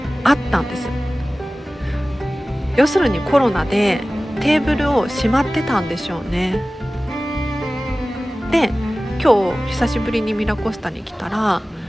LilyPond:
<<
  \new Staff \with { instrumentName = "Ukulele" } { \time 4/4 \key c \major \tempo 4 = 111 b'8 d'8 d'8 b'4 g'8 d'8 d'8 | g'8 e'8 d'4 g'8 d'8 d'8 e'8 | g'8 e'8 d'8 c''8 g'8 d'8 d'8 e'8 | a'8 f'8 c'4 a'8 c'8 c'8 f'8 |
r8 g'8 d'8 b'8 c''8 d'8 d'8 g'8 | }
  \new Staff \with { instrumentName = "Cello" } { \time 4/4 \key c \major b2. r4 | r4 d'4 \tuplet 3/2 { c'4 b8~ b8 a4 } | \tuplet 3/2 { a4 b8~ b8 c'4 } e'4 r4 | r4 d'4 \tuplet 3/2 { c'4 b8~ b8 a4 } |
\tuplet 3/2 { a4 b8~ b8 c'4 } d'4 r4 | }
  \new Staff \with { instrumentName = "Upright bass" } { \clef bass \time 4/4 \key c \major c,16 r16 c,16 c,16 r8 c,8. r4 c,8 r16 | c,16 r16 c,16 c,16 r8 c,8. r16 g,,16 r8. g,,16 r16 | c,16 r16 c,16 c,16 r8 c,8. r16 g,,16 r8. g,,16 r16 | c,16 r16 c,16 c,16 r8 c,8. r16 g,,16 r8. g,,16 r16 |
c,16 r16 c,16 c,16 r8 c,8. r16 g,,16 r8 c,16 e,16 r16 | }
>>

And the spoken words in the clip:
あったんです。要するにコロナでテーブルをしまってたんでしょうね。で今日久しぶりにミラコスタに来たら